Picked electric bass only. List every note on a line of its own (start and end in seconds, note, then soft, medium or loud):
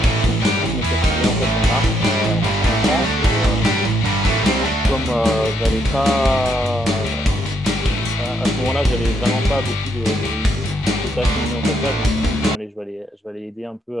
0.04 0.22 A1 loud
0.25 0.43 A1 medium
0.44 0.62 G2 medium
0.64 0.83 A1 medium
0.84 1.02 E2 loud
1.05 1.23 D#2 medium
1.24 1.42 A1 medium
1.43 1.62 A1 medium
1.64 1.82 A1 loud
1.84 2.02 A1 medium
2.04 2.22 G2 medium
2.24 2.42 A1 medium
2.44 2.62 G1 medium
2.65 2.82 A1 medium
2.85 3.03 C2 loud
3.05 3.22 D2 medium
3.25 3.43 A1 loud
3.45 3.63 A1 medium
3.64 3.82 G2 medium
3.84 4.02 A1 medium
4.04 4.22 G1 medium
4.26 4.43 A1 medium
4.44 4.62 C2 loud
4.64 4.82 D2 medium
4.85 5.03 D2 medium
5.04 5.22 D2 medium
5.24 5.42 D2 medium
5.44 5.62 A1 medium
5.65 5.83 D2 medium
5.86 6.03 D2 medium
6.05 6.23 D2 medium
6.26 6.43 G1 medium
6.44 6.63 G1 loud
6.64 6.82 G1 medium
6.84 7.02 G1 medium
7.04 7.23 D2 medium
7.27 7.44 G1 medium
7.45 7.63 G1 medium
7.65 7.83 G1 medium
7.86 8.04 A1 medium
8.05 8.23 A1 loud
8.26 8.43 A1 medium
8.46 8.63 A1 medium
8.66 8.84 E1 medium
8.86 9.04 A1 medium
9.06 9.24 A1 medium
9.25 9.43 A1 medium
9.46 9.64 G1 medium
9.65 9.83 G1 medium
9.85 10.03 G1 medium
10.05 10.23 G1 medium
10.24 10.43 D2 medium
10.45 10.63 G1 medium
10.65 10.83 G1 medium
10.84 11.02 G1 medium
11.04 11.26 C#2 medium
11.26 11.44 D2 loud
11.45 11.63 D2 medium
11.65 11.83 D2 medium
11.84 12.03 A1 medium
12.05 12.23 D2 medium
12.25 12.44 D2 medium
12.44 12.55 D2 medium